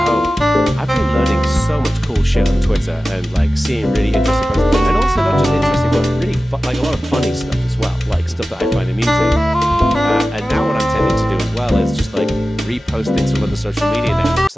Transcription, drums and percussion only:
0.06 hi-hat pedal soft
0.06 ride medium
0.24 ride soft
0.37 ride medium
0.66 cross-stick medium
0.66 hi-hat pedal soft
0.66 ride medium
0.96 ride soft
1.26 hi-hat pedal soft
1.26 ride medium
1.43 ride medium
1.85 cross-stick medium
1.85 hi-hat pedal medium
1.85 ride medium
2.03 ride soft
2.15 ride soft
2.46 hi-hat pedal soft
2.46 ride medium
2.64 ride soft
2.75 ride soft
3.05 cross-stick medium
3.05 hi-hat pedal soft
3.05 ride medium
3.24 ride soft
3.36 ride soft
3.65 hi-hat pedal medium
3.65 ride medium
3.95 ride soft
4.14 ride soft
4.25 cross-stick medium
4.25 hi-hat pedal medium
4.25 ride medium
4.43 ride soft
4.54 ride soft
4.72 snare medium
4.72 ride medium
4.84 hi-hat pedal soft
5.02 ride medium
5.44 cross-stick medium
5.44 hi-hat pedal medium
5.44 ride medium
5.62 ride soft
5.74 ride soft
5.92 snare soft
6.04 hi-hat pedal medium
6.04 ride medium
6.22 ride soft
6.33 ride soft
6.63 cross-stick medium
6.63 hi-hat pedal soft
6.63 ride medium
6.73 snare soft
6.83 snare soft
6.93 ride medium
7.03 snare soft
7.13 snare soft
7.23 hi-hat pedal medium
7.23 ride medium
7.41 ride soft
7.52 ride medium
7.82 cross-stick medium
7.82 hi-hat pedal medium
7.82 ride medium
8.01 ride soft
8.12 ride soft
8.42 hi-hat pedal medium
8.42 ride medium
8.60 ride soft
8.72 ride medium
9.02 cross-stick medium
9.02 hi-hat pedal medium
9.02 ride medium
9.32 ride soft
9.61 hi-hat pedal medium
9.61 ride medium
9.79 ride soft
9.91 ride soft
10.20 cross-stick medium
10.20 hi-hat pedal soft
10.20 ride medium
10.38 ride soft
10.50 ride soft
10.80 hi-hat pedal medium
10.80 ride medium
11.10 ride medium
11.39 cross-stick medium
11.39 hi-hat pedal medium
11.39 ride medium
11.57 ride soft
11.69 ride soft
11.98 hi-hat pedal medium
11.98 ride medium
12.17 ride soft
12.28 ride medium
12.59 cross-stick medium
12.59 hi-hat pedal soft
12.59 ride medium
12.88 ride soft
13.18 hi-hat pedal soft
13.18 ride medium
13.35 ride medium
13.77 cross-stick medium
13.77 hi-hat pedal medium
13.77 ride medium
13.95 ride soft
14.07 ride soft
14.24 snare soft
14.36 hi-hat pedal soft
14.36 ride medium

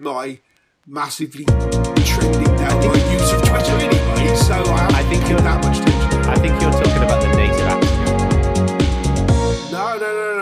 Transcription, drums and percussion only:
1.48 kick loud
1.48 closed hi-hat medium
1.48 cabasa soft
1.60 cabasa soft
1.72 closed hi-hat medium
1.72 cabasa medium
1.84 closed hi-hat medium
1.84 cabasa soft
1.97 kick loud
1.97 snare loud
1.97 closed hi-hat medium
1.97 cabasa soft
2.09 cabasa soft
2.21 closed hi-hat medium
2.21 cabasa medium
2.33 closed hi-hat medium
2.33 cabasa soft
2.45 kick loud
2.45 closed hi-hat medium
2.45 cabasa soft
2.58 closed hi-hat soft
2.58 cabasa soft
2.70 closed hi-hat medium
2.70 cabasa medium
2.82 closed hi-hat medium
2.82 cabasa soft
2.94 kick loud
2.94 snare loud
2.94 closed hi-hat medium
2.94 cabasa soft
3.06 closed hi-hat soft
3.06 cabasa soft
3.19 closed hi-hat medium
3.19 cabasa medium
3.31 closed hi-hat medium
3.31 cabasa soft
3.43 kick loud
3.43 closed hi-hat medium
3.43 cabasa soft
3.55 cabasa soft
3.68 snare soft
3.68 closed hi-hat medium
3.68 cabasa medium
3.80 closed hi-hat medium
3.80 cabasa soft
3.92 kick loud
3.92 snare loud
3.92 closed hi-hat medium
3.92 cabasa soft
4.04 cabasa soft
4.16 closed hi-hat medium
4.16 cabasa medium
4.28 closed hi-hat medium
4.28 cabasa soft
4.41 kick loud
4.41 closed hi-hat medium
4.41 cabasa soft
4.53 closed hi-hat soft
4.53 cabasa soft
4.65 closed hi-hat medium
4.65 cabasa medium
4.77 closed hi-hat medium
4.77 cabasa soft
4.89 kick loud
4.89 snare loud
4.89 closed hi-hat medium
4.89 cabasa soft
5.02 closed hi-hat soft
5.02 cabasa soft
5.14 closed hi-hat medium
5.14 cabasa medium
5.26 closed hi-hat medium
5.26 cabasa soft
5.38 kick loud
5.38 closed hi-hat medium
5.38 cabasa soft
5.51 cabasa soft
5.63 closed hi-hat medium
5.63 cabasa medium
5.75 closed hi-hat soft
5.75 cabasa soft
5.87 kick loud
5.87 snare loud
5.87 closed hi-hat medium
5.87 cabasa soft
5.99 cabasa soft
6.11 closed hi-hat medium
6.11 cabasa medium
6.23 closed hi-hat medium
6.23 cabasa soft
6.36 kick loud
6.36 closed hi-hat medium
6.36 cabasa soft
6.48 closed hi-hat soft
6.48 cabasa soft
6.60 closed hi-hat medium
6.60 cabasa medium
6.72 closed hi-hat soft
6.72 cabasa soft
6.84 kick loud
6.84 snare loud
6.84 closed hi-hat medium
6.84 cabasa soft
6.97 closed hi-hat soft
6.97 cabasa soft
7.09 closed hi-hat medium
7.09 cabasa medium
7.21 closed hi-hat medium
7.21 cabasa soft
7.33 kick loud
7.33 closed hi-hat medium
7.33 cabasa soft
7.45 cabasa soft
7.58 snare soft
7.58 closed hi-hat medium
7.58 cabasa medium
7.70 closed hi-hat soft
7.70 cabasa soft
7.82 kick loud
7.82 snare loud
7.82 closed hi-hat medium
7.82 cabasa soft
7.94 closed hi-hat soft
7.94 cabasa soft
8.07 closed hi-hat medium
8.07 cabasa medium
8.19 closed hi-hat medium
8.19 cabasa soft
8.31 kick loud
8.31 closed hi-hat medium
8.31 cabasa soft
8.43 closed hi-hat soft
8.43 cabasa soft
8.55 closed hi-hat medium
8.55 cabasa medium
8.68 closed hi-hat soft
8.68 cabasa soft
8.80 kick loud
8.80 snare loud
8.80 closed hi-hat medium
8.80 cabasa soft
8.92 closed hi-hat soft
8.92 cabasa soft
9.04 closed hi-hat medium
9.04 cabasa medium
9.16 closed hi-hat soft
9.16 cabasa soft
9.28 kick loud
9.28 crash medium

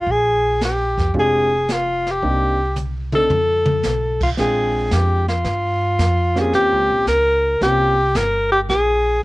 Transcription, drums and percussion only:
0.07 brush sweep soft
0.07 kick soft
0.61 snare medium
0.61 hi-hat pedal medium
0.98 kick medium
0.98 snare soft
1.14 brush sweep soft
1.14 kick soft
1.68 snare medium
1.68 hi-hat pedal medium
2.07 snare soft
2.22 brush sweep soft
2.22 kick soft
2.76 hi-hat pedal medium
2.76 mid tom soft
3.12 mid tom medium
3.30 mid tom medium
3.66 mid tom medium
3.83 snare soft
3.83 hi-hat pedal medium
4.21 kick medium
4.21 crash medium
4.37 brush sweep soft
4.37 kick soft
4.37 snare soft
4.91 kick soft
4.91 snare medium
4.91 hi-hat pedal medium
5.28 snare soft
5.45 brush sweep soft
5.45 kick soft
5.45 snare soft
5.99 kick soft
5.99 snare medium
5.99 hi-hat pedal medium
6.36 snare soft
6.53 brush sweep soft
6.53 kick soft
6.53 snare soft
7.07 kick soft
7.07 snare medium
7.07 hi-hat pedal medium
7.61 brush sweep soft
7.61 kick soft
7.61 snare soft
8.15 kick soft
8.15 snare medium
8.15 hi-hat pedal medium
8.69 brush sweep soft
8.69 kick soft
8.69 snare soft

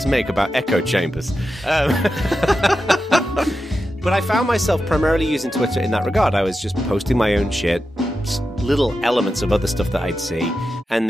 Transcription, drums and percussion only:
0.06 kick loud
0.06 closed hi-hat medium
0.36 closed hi-hat medium
0.67 snare loud
0.67 closed hi-hat medium
0.98 closed hi-hat medium
1.28 kick medium
1.28 closed hi-hat medium
1.59 closed hi-hat medium
1.89 snare loud
1.89 closed hi-hat medium
2.19 kick medium
2.19 closed hi-hat soft
2.49 kick loud
2.49 closed hi-hat medium
2.79 closed hi-hat medium
3.10 snare loud
3.10 closed hi-hat medium
3.41 closed hi-hat medium
3.71 kick medium
3.71 closed hi-hat medium
4.02 closed hi-hat medium
4.32 snare loud
4.32 closed hi-hat medium
4.62 kick medium
4.62 closed hi-hat medium
4.92 kick loud
4.92 closed hi-hat medium
5.23 closed hi-hat medium
5.54 snare loud
5.54 closed hi-hat medium
5.85 closed hi-hat medium
6.15 kick medium
6.15 closed hi-hat medium
6.46 closed hi-hat medium
6.76 snare loud
6.76 closed hi-hat medium
7.06 kick medium
7.06 closed hi-hat medium
7.36 kick loud
7.36 closed hi-hat medium
7.67 closed hi-hat medium
7.98 snare loud
7.98 closed hi-hat medium
8.28 closed hi-hat medium
8.58 kick medium
8.58 closed hi-hat medium
8.88 closed hi-hat medium
9.18 snare medium
9.18 closed hi-hat medium
9.49 kick medium
9.49 closed hi-hat medium
9.79 kick loud
9.79 closed hi-hat medium
10.10 closed hi-hat medium
10.40 snare loud
10.40 closed hi-hat medium
10.70 closed hi-hat medium

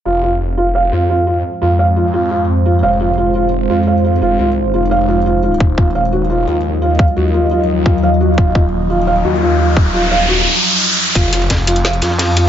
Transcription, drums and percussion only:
5.60 kick loud
5.78 kick loud
6.99 kick loud
7.86 kick loud
8.38 kick loud
8.55 kick loud
9.77 kick loud
11.15 kick loud
11.15 closed hi-hat medium
11.15 ride medium
11.33 closed hi-hat medium
11.33 ride medium
11.42 ride soft
11.50 kick medium
11.50 snare loud
11.50 closed hi-hat loud
11.50 ride medium
11.67 closed hi-hat medium
11.67 ride medium
11.76 closed hi-hat soft
11.85 snare loud
11.85 closed hi-hat medium
11.85 ride medium
11.93 closed hi-hat soft
12.01 snare medium
12.01 closed hi-hat medium
12.01 ride medium
12.10 snare soft
12.18 snare loud
12.18 closed hi-hat loud
12.18 open hi-hat medium
12.36 closed hi-hat medium
12.36 ride medium

